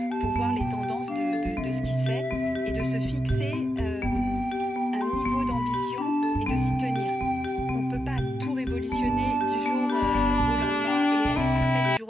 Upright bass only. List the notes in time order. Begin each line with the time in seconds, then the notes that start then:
0.23 G2
0.35 G2
0.61 B2
1.45 G3
1.58 C2
1.83 C3
2.32 E2
2.68 C2
2.80 C3
3.05 C2
3.30 A2
3.79 E2
4.03 G1
4.15 G1
5.13 G1
5.26 G1
5.50 B1
6.35 G2
6.48 C2
6.72 C3
7.21 E2
7.58 C2
7.69 C3
7.94 C2
8.18 A2
8.67 E2
8.92 G1
9.03 G1
10.02 G1
10.14 G1
10.40 B1
11.25 B1
11.37 C2
11.61 C3